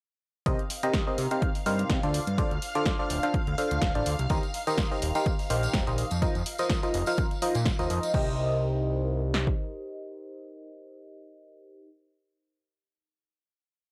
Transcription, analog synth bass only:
0.46 0.55 C2 loud
1.18 1.27 C3 loud
1.66 1.84 G2 medium
1.90 1.99 C3 medium
2.03 2.20 D2 loud
2.27 2.44 G2 medium
2.51 2.59 D2 medium
3.10 3.19 D1 loud
3.47 3.55 D2 medium
3.71 3.79 D2 medium
3.82 3.91 D1 medium
3.95 4.03 A1 loud
4.06 4.15 D2 medium
4.19 4.27 C2 medium
4.30 4.39 D#2 loud
5.02 5.11 D#1 loud
5.50 5.68 A#1 medium
5.74 5.83 D#1 loud
5.87 6.04 A#1 loud
6.11 6.28 F2 medium
6.35 6.43 F2 medium
6.94 7.03 F1 loud
7.55 7.72 A#2 loud
7.79 7.87 D#2 medium
7.90 7.99 F2 medium
8.14 9.54 C2 loud

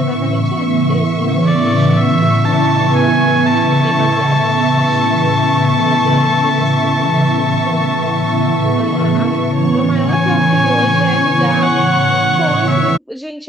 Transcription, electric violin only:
1.46 1.99 D5 medium
1.97 2.47 E5 medium
2.46 2.96 A5 medium
2.97 3.48 G#5 medium
3.47 8.55 A5 medium
10.09 11.64 G#5 loud
11.62 12.69 F#5 medium
12.68 12.98 E5 medium

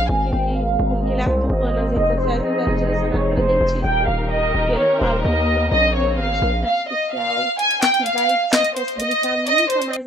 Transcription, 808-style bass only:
0.09 0.32 G#1 loud
0.33 0.78 G#1 loud
0.79 1.24 G#1 loud
1.26 1.49 C2 loud
1.50 1.95 G#1 loud
1.97 2.42 F1 loud
2.67 3.12 F1 loud
3.14 3.36 F1 loud
3.37 3.60 F1 loud
3.61 3.83 F1 loud
3.84 4.07 D#1 loud
4.08 4.53 D#1 loud
4.54 4.77 D#1 loud
5.01 5.24 D#1 loud
5.25 5.70 D#2 loud
5.72 6.20 A#1 loud
6.19 6.41 G#1 loud
6.42 6.64 A#1 loud

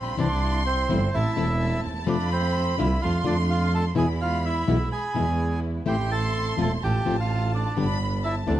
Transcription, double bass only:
0.00 0.18 A#1 medium
0.19 0.86 C2 medium
0.91 1.10 G1 loud
1.14 1.33 A1 medium
1.37 1.84 E1 loud
1.85 2.08 D#2 medium
2.08 2.75 F2 medium
2.79 2.98 C2 loud
3.03 3.22 F2 medium
3.26 3.93 F2 loud
3.97 4.64 E2 medium
4.68 4.88 B1 medium
5.15 5.83 E2 medium
5.87 6.55 A1 medium
6.58 6.78 E1 medium
6.83 7.03 A1 medium
7.06 7.74 A1 loud
7.77 8.44 G1 medium
8.48 8.59 D2 medium

